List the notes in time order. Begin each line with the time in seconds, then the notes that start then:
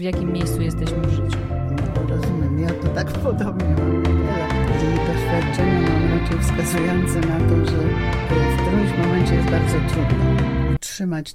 0.12 D2 D3 F3 C4 D4 E4 F4 C5 E5, cajon bass
0.27 D4 E4 F4 A4
0.41 A#1, cajon slap
0.59 A1, cajon slap
0.86 D4 E4 F4 B4, cajon slap
0.93 C5
1.04 G1, cajon bass
1.33 cajon slap
1.50 F1 D5 F5, cajon slap
1.78 A1 D5, cajon bass, cajon slap
1.95 A#1 A#2 D3 A#3 D4 A4 A#4 C5, cajon bass
2.08 D4 A4 A#4 C5
2.23 D2, cajon slap
2.41 F2, cajon slap
2.68 D4 A4 A#4 C5, cajon slap
2.86 D2 D3 C4 D#4 F#4 C5 D5, cajon bass
3.14 F#2, cajon slap
3.32 A2 F#5, cajon slap
3.59 E2 D5, cajon bass, cajon slap
3.77 F2 C4 E4 F4 A4 C5 E5 C6, cajon bass
4.05 E2, cajon slap
4.22 D2 C4 E4 A4, cajon slap
4.50 C2, cajon slap
4.68 A1 A2 A#3 C#4 G4 A4 A#4 G5 A5 C#6, cajon bass
4.96 A#3 C#4 G4 A#4, cajon slap
5.13 A#1 C#4 E4 A4, cajon slap
5.41 D2, cajon bass, cajon slap
5.58 F1 C4 D4 F4 G4 G#4 C5 F5 D6, cajon bass
5.65 A4
5.87 G1, cajon slap
6.04 A1 F4, cajon slap
6.32 C2 A3 C4 F4, cajon slap
6.49 D2, cajon bass
6.77 C4 D4 F4 A4, cajon slap
6.95 F#1, cajon slap
7.22 cajon bass, cajon slap
7.40 G1 G2 B3 D4 F4 G4 B4 F5 G5, cajon bass
7.67 F1, cajon slap
7.85 A1 D4 F4 A4, cajon slap
8.13 B1, cajon slap
8.30 C2 C3 A#3 C4 D4 F4 A#4 D5 F5 C6, cajon bass
8.58 C4 D4 F4 A4 A#4, cajon slap
8.65 A#4
8.75 B1 D4 F4 A4, cajon slap
9.03 cajon bass, cajon slap
9.20 C2 C3 A3 C4 F4 G4 A4 C5, cajon bass
9.27 A4
9.48 G1, cajon slap
9.65 A1 F4, cajon slap
9.93 A#1 G3 A#3 E4, cajon bass, cajon slap
10.10 C2 C3 A#3 C4 E4 G4 A#4 E5 G5, cajon bass
10.38 D2 A#3 C4 D4 A#4, cajon slap
10.44 E4
10.55 C#2, cajon slap